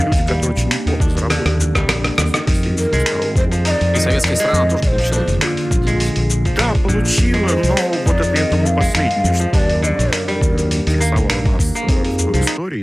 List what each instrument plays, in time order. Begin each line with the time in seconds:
Already playing: kora D#3 D#4, ney F5
0.12 fretless electric bass D#2, ambient pad A#3 D4 G4, kick, open hi-hat, shaker
0.28 kora G3, open hi-hat
0.41 udu, shaker
0.57 fretless electric bass A#1, open hi-hat, shaker
0.71 finger snap, open hi-hat, shaker
0.86 kora D#3, open hi-hat, udu
1.00 fretless electric bass D#2, kora D4, kick, shaker
1.17 open hi-hat, shaker
1.30 kora D3, cross-stick, open hi-hat, shaker
1.45 fretless electric bass D#2, cross-stick, open hi-hat
1.60 udu, shaker
1.75 kora G3, kick, cross-stick, shaker
1.88 fretless electric bass A#1, finger snap, cross-stick, open hi-hat, shaker
2.04 cross-stick, open hi-hat
2.18 fretless electric bass D#2, cross-stick, shaker
2.34 kora D#3, cross-stick, open hi-hat, shaker
2.47 fretless electric bass F2, kora D#3, ambient pad D#3 C4 F4 G#4, kick, open hi-hat, shaker
2.63 open hi-hat
2.77 ney A#4, shaker
2.93 fretless electric bass C2, kora G#3, open hi-hat, shaker
3.06 finger snap, open hi-hat, shaker
3.22 open hi-hat
3.36 fretless electric bass F2, ney C5, kick, shaker
3.51 kora F3, open hi-hat, shaker
3.65 kora D#4, ney D#5, open hi-hat, shaker
3.71 ney D5
3.81 fretless electric bass F2, open hi-hat
3.94 kora D#3, ney D#5, shaker
4.10 kick, open hi-hat, shaker
4.24 fretless electric bass F2, ney D#5, finger snap, open hi-hat, shaker
4.40 kora G#3, open hi-hat
4.53 fretless electric bass F2, shaker
4.70 shaker
4.82 fretless electric bass A#1, ambient pad D3 A#3 F4, ney D5, kick, open hi-hat, shaker
4.88 ney C5
4.98 kora F3, open hi-hat
5.12 kora D4, ney C5, shaker
5.28 fretless electric bass F1, open hi-hat, shaker
5.41 kora D3, ney F4, finger snap, open hi-hat, shaker
5.57 open hi-hat
5.71 fretless electric bass A#1, kick, shaker
5.87 kora G#3, open hi-hat, shaker
6.00 open hi-hat, shaker
6.16 fretless electric bass A#1, open hi-hat
6.30 shaker
6.45 kora F3, kick, open hi-hat, shaker
6.59 fretless electric bass A#1, kora D4, finger snap, open hi-hat, shaker
6.75 kick, open hi-hat
6.88 fretless electric bass A#1, kora D3, kick, shaker
7.05 shaker
7.18 fretless electric bass F2, ambient pad C4, kick, open hi-hat, shaker
7.34 kora G#3, open hi-hat
7.48 ney C5, shaker
7.63 fretless electric bass C2, open hi-hat, shaker
7.77 finger snap, open hi-hat, shaker
7.93 kora F3, open hi-hat
8.06 fretless electric bass F2, kora D#4, ney D5, kick, shaker
8.22 open hi-hat, shaker
8.36 kora D#3, ney D#5, open hi-hat, shaker
8.52 fretless electric bass F2, open hi-hat
8.66 ney F5, shaker
8.81 kora G#3, kick, open hi-hat, shaker
8.95 fretless electric bass F2, ney F5, finger snap, open hi-hat, shaker
9.11 open hi-hat
9.24 fretless electric bass F2, shaker
9.40 kora F3, shaker
9.53 fretless electric bass D#2, ambient pad A#3 D4 G4, kora D4, ney D#5, kick, open hi-hat, shaker
9.58 ney D5
9.69 open hi-hat
9.82 kora D3, ney D#5, shaker
9.88 ney D5
9.99 fretless electric bass A#1, open hi-hat, shaker
10.13 ney A#4, finger snap, open hi-hat, shaker
10.28 kora G3, open hi-hat
10.41 fretless electric bass D#2, kick, shaker
10.58 open hi-hat, shaker
10.71 open hi-hat, shaker
10.87 fretless electric bass D#2, kora D#3, open hi-hat
11.00 kora A#3, shaker
11.16 kick, open hi-hat, shaker
11.30 fretless electric bass A#1, kora D3, finger snap, open hi-hat, shaker
11.46 kick, open hi-hat
11.59 fretless electric bass D#2, kick, shaker
11.75 kora A#3, shaker
11.87 fretless electric bass F2, synth keys F3 C4 D#4, ambient pad F3 C4 D#4 G#4, kick, open hi-hat, shaker
11.91 synth keys G#4
12.05 open hi-hat
12.18 udu, shaker
12.34 fretless electric bass C2, kora F3, open hi-hat, shaker
12.47 kora D#4, finger snap, open hi-hat, shaker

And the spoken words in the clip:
люди, которые очень неплохо заработали на, на суперсерии 72 года. И советская страна тоже получила, видимо, какие-то деньги свои. Да, получила, но вот это, я думаю, последнее, что э, интересовало нас э, в той истории,